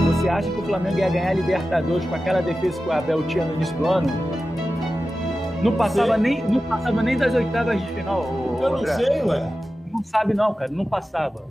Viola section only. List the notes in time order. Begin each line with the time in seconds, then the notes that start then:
Already playing: G#3 E4
0.41 G#3 E4
0.65 E3 B3
0.88 G#3 E4
1.11 E3 B3
1.33 G#3 E4
1.57 E3 B3
1.81 A3 E4
2.04 E3 C4
2.26 A3 E4
2.48 E3 C4
2.71 A3 E4
2.94 E3 C4
3.16 D3 E4
3.38 E3 D4
3.63 D3 E4
3.86 E3 D4
4.08 D3 E4
4.32 E3 D4
4.55 A3 E4
4.80 E3 C#4
5.05 A3 E4
5.31 E3 C#4
5.56 A3 E4
5.83 E3 C#4
6.10 E3 E4